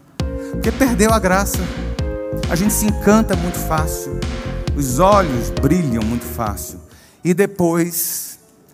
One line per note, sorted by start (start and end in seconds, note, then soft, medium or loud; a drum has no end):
0.20 0.35 A#1 loud
0.20 1.95 C#4 medium
0.20 1.95 A#4 medium
0.20 1.95 C5 medium
0.20 kick loud
0.53 0.61 A#1 loud
0.64 0.80 A#1 loud
0.64 kick loud
0.64 snare loud
0.87 1.03 A#1 medium
1.09 1.25 A#1 loud
1.09 kick loud
1.32 1.47 A#1 medium
1.54 1.70 A#1 loud
1.54 kick loud
1.54 snare loud
1.76 1.92 A#1 medium
1.99 2.14 G#1 loud
1.99 3.74 D#4 medium
1.99 3.74 G#4 medium
1.99 3.74 C5 medium
1.99 kick loud
2.32 2.40 G#1 loud
2.43 2.59 G#1 loud
2.43 kick loud
2.43 snare loud
2.66 2.82 G#1 medium
2.66 2.87 A#5 medium
2.88 3.04 G#1 loud
2.88 3.30 G#5 medium
2.88 kick loud
3.11 3.26 G#1 loud
3.33 3.49 G#1 loud
3.33 3.75 F5 medium
3.33 kick loud
3.33 snare loud
3.55 3.71 G#1 loud
3.78 3.94 F1 loud
3.78 5.09 F4 medium
3.78 5.09 A4 medium
3.78 5.10 C5 medium
3.78 kick loud
4.12 4.19 F1 medium
4.22 4.38 F1 loud
4.22 kick loud
4.22 snare loud
4.45 4.61 F1 loud
4.67 4.83 F1 loud
4.67 kick loud
4.90 5.05 F1 medium
5.12 5.28 F1 loud
5.12 5.56 F4 medium
5.12 5.57 A4 soft
5.12 5.57 C5 medium
5.12 kick loud
5.12 snare loud
5.35 5.50 F1 loud
5.57 5.73 D#2 loud
5.57 7.11 F4 medium
5.57 7.11 F#4 medium
5.57 7.11 D#5 medium
5.57 kick loud
5.91 5.98 D#2 medium
6.01 6.17 D#2 loud
6.01 kick loud
6.01 snare loud
6.24 6.40 D#2 medium
6.47 6.62 D#2 loud
6.47 kick loud
6.69 6.85 D#2 loud
6.91 7.07 D#2 loud
6.91 kick loud
6.91 snare loud
7.14 7.29 D#2 loud
7.14 7.36 F4 medium
7.14 7.36 F#4 medium
7.14 7.36 C5 medium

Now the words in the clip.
Porque perdeu a graça. A gente se encanta muito fácil. Os olhos brilham muito fácil. E depois